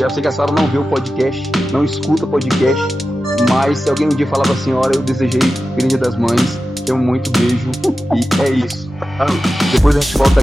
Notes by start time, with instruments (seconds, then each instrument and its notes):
Already playing: analog synth pad G2 D3 D4 G4, ambient pad D4 G4 G5
0.09 closed hi-hat
0.24 closed hi-hat
0.48 closed hi-hat
0.58 snare, closed hi-hat
0.96 closed hi-hat
1.06 closed hi-hat
1.20 closed hi-hat
1.45 closed hi-hat
1.55 snare, closed hi-hat
1.69 closed hi-hat
1.93 closed hi-hat
2.03 analog synth pad C5, closed hi-hat
2.17 closed hi-hat
2.41 closed hi-hat
2.51 snare, closed hi-hat
2.65 digital synth lead A#4
2.76 digital synth lead A#4
2.90 closed hi-hat
3.00 closed hi-hat
3.24 digital synth lead D5
3.38 digital synth lead D5, closed hi-hat
3.48 snare, closed hi-hat
3.62 closed hi-hat
3.87 closed hi-hat
3.97 closed hi-hat
4.11 closed hi-hat
4.26 ambient pad F5
4.35 closed hi-hat
4.45 snare, closed hi-hat
4.83 closed hi-hat
4.93 closed hi-hat
5.07 closed hi-hat
5.32 closed hi-hat
5.42 snare, closed hi-hat
5.56 closed hi-hat
5.80 closed hi-hat
5.90 closed hi-hat
6.04 closed hi-hat
6.28 closed hi-hat
6.38 snare, closed hi-hat
6.77 closed hi-hat
6.87 closed hi-hat
7.25 closed hi-hat
7.35 snare, closed hi-hat
7.49 closed hi-hat
7.74 closed hi-hat
7.84 closed hi-hat
7.98 closed hi-hat
8.22 closed hi-hat
8.32 snare, closed hi-hat
8.46 closed hi-hat
8.70 closed hi-hat
8.81 reverse cymbal
9.29 snare
9.45 snare
9.61 snare
9.77 wobble bass G1, analog synth pad D3 G3 D4, kick, closed hi-hat, crash, impact, shaker
9.91 closed hi-hat, shaker
10.01 open hi-hat, shaker
10.15 wobble bass G1, snare, closed hi-hat, shaker
10.26 kick, snare, closed hi-hat, shaker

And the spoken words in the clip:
eu sei que a Sara não vê o podcast, não escuta o podcast, mas se alguém um dia falar pra senhora, eu desejei Feliz Dia das Mães, um muito beijo e é isso. Tá? Depois a gente volta a